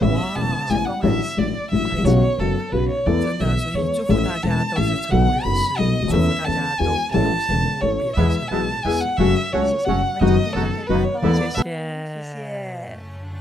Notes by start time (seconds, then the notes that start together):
0.01 A1 A2 C#3 A3 B3 E4 E5
0.36 E1 E2 C#3 A3 B3 E4 A5
0.70 A1 A2 C#3 A3 B3 E4 G#5
0.85 F#5
1.03 A1 A2 D3 F#3 A3 E4 E5
1.37 A1 A2 D3 F#3 A3 E4 D5
1.71 A1 A2 D3 F#3 A3 E4 E5
1.92 G#1
1.97 A1 A#1
2.02 A#1 B1 C#5
2.06 B1 B2 C#3 F#3 B3 F#4
2.38 F#1 F#2 C#3 F#3 B3 F#4 A4
2.72 B1 B2 C#3 F#3 B3 F#4 B4
2.89 C#5
3.06 E2 E3 A3 B3 A4 D5
3.40 B1 B2 E3 A3 B3 A4 E5
3.74 E2 E3 G#3 B3 G#4 C#5
4.09 A1 A2 E3 A3 C#4 A4 E5
4.43 E1 E2 E3 A3 C#4 A4 A5
4.76 A1 A2 E3 A3 C#4 A4 E5
5.11 B1 B2 F#3 B3 D#4 A4 F#5
5.44 F#1 F#2 F#3 B3 D#4 A4 B5
5.77 B1 B2 F#3 B3 D#4 A4 D#5
5.99 C#2 D2
6.04 D2 D#2
6.09 D#2 E2 E3 A3 C#4 A4 E5
6.13 E2
6.45 E2 E3 A3 C#4 A4 A5
6.78 E2 E3 G#3 B3 F#4 G#5
7.12 A1 A2 E3 A3 C#4 A4 A5
7.49 E1 E2 E3 A3 C#4 A4
7.81 A1 A2 E3 A3 C#4 A4 C#5
8.14 E2 E3 G#3 B3 E4 G#4 E5
8.18 E2
8.48 B1 G#3 B3 E4 A5
8.52 B1 B2 E3 G#3 B3 G#4
8.83 E2 E3 G#3 B3 E4 G#4 G#5
9.01 F#5
9.17 F#1 F#2 C#3 F#3 A3 C#4 F#4 E5
9.53 C#2 C#3 F#3 A3 C#4 F#4 C#5
9.85 F#1 F#2 C#3 F#3 A3 C#4 F#4 F#5
10.20 F#1 F#2 D#3 F#3 B3 D#4 F#4 D#5
10.53 F#1 F#2 D#3 F#3 B3 D#4 F#4 A4
10.87 F#1 F#2 D#3 F#3 B3 D#4 F#4 B4
11.04 C#5
11.20 E2 E3 A3 B3 E4 A4 D5
11.55 B1 B2 E3 A3 B3 E4 A4 E5